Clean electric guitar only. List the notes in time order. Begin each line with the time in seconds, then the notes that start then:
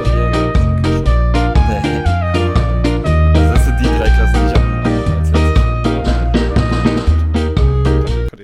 0.33 D#4 G4 A#4
0.84 D#4 G4 A#4
1.34 D4 F4 A#4
1.84 D4 F4 A#4
2.34 D4 F4 A#4
2.84 D4 F4 A#4
3.35 A#3 D#4 G4
3.84 A#3 D#4 G4
4.34 A#3 D#4 G4
4.85 A#3 D#4 G4
5.34 A#3 D#4 G4
5.85 A#3 D#4 G4
6.34 A#3 D#4 G4
6.85 A#3 D#4 G4
7.34 A#3 D#4 G4
7.85 A#3 D#4 G4